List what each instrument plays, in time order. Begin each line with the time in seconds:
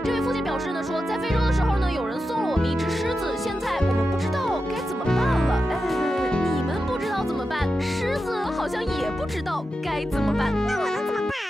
0.04 upright bass F#1, nylon-string guitar F#3 C#4 F#4 A4, trumpet C#4
0.45 nylon-string guitar F#3 C#4 F#4 A4, trumpet D#4
0.66 trumpet C#4
0.87 nylon-string guitar F#3 C#4 F#4 A4, trumpet E4
1.28 upright bass B1, nylon-string guitar B2 D#3 F#3 B3 D#4 B4, trumpet D#4
1.71 nylon-string guitar F#3 B3 D#4 B4, trumpet C#4
2.12 nylon-string guitar F#3 B3 D#4 B4, trumpet D#4
2.36 nylon-string guitar F#3 B3 D#4 B4
2.55 upright bass E2, nylon-string guitar E3 G#3 B3 E4 G#4, trumpet E4 B4, violin section B4 G#5 E6
2.73 trumpet B4
2.79 trumpet A4
2.97 nylon-string guitar G#3 B3 E4 G#4, trumpet E4
3.19 nylon-string guitar B3 E4 G#4, trumpet G#4
3.39 nylon-string guitar G#3 B3 E4 G#4
3.61 trumpet C#5
3.80 upright bass F#2, nylon-string guitar F#3 C#4 F#4 A4, trumpet C#4, violin section A4 F#5 C#6
4.22 nylon-string guitar F#3 C#4 F#4 A4, trumpet D#4
4.44 trumpet C#4, nylon-string guitar C#4 F#4 A4
4.63 nylon-string guitar F#3 C#4 F#4 A4, trumpet C#4
5.04 upright bass B1, nylon-string guitar B2 D#3 F#3 B3 D#4 A4, trumpet D#4 F#4, violin section D#5 B5
5.26 trumpet E4
5.47 nylon-string guitar F#3 B3 D#4 A4, trumpet F#4
5.84 trumpet D#4
5.89 nylon-string guitar F#3 B3 D#4 A4, trumpet C#4
6.31 upright bass E2, nylon-string guitar E3 G#3 B3 E4 G#4, trumpet B3, violin section G#4 E5
6.74 nylon-string guitar G#3 B3 E4 G#4, trumpet C#4
7.16 upright bass C#2, nylon-string guitar G#3 B3 F4 G#4, trumpet B3, violin section B4 F5 C#6
7.60 upright bass F#2, nylon-string guitar F#3 C#4 F#4 A#4, trumpet C#4
7.82 trumpet A#4
8.01 nylon-string guitar F#3 C#4 F#4 A#4, trumpet G#4
8.23 trumpet F#4
8.44 nylon-string guitar F#3 C#4 F#4 A#4, trumpet D#4
8.66 trumpet F4
8.86 upright bass D#2, nylon-string guitar D#3 F#3 D#4 F#4 A#4, trumpet F#4
9.29 nylon-string guitar F#3 D#4 F#4 A#4
9.70 nylon-string guitar F#3 D#4 F#4 A#4
9.92 nylon-string guitar D#4 F#4 A#4
10.11 upright bass G#1, nylon-string guitar G#2 D#3 G#3 B3 D#4 G#4, trumpet C#4
10.33 trumpet A#4
10.53 nylon-string guitar G#3 B3 D#4 G#4, trumpet G#4
10.77 trumpet F#4
10.96 nylon-string guitar G#3 B3 D#4 G#4, trumpet G#4
11.18 nylon-string guitar G#3 B3 D#4 G#4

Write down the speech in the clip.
这位父亲表示呢，说在非洲的时候呢，有人送了我们一只狮子，现在我们不知道该怎么办了。呃，你们不知道怎么办，狮子好像也不知道该。怎么办？那我能怎么办？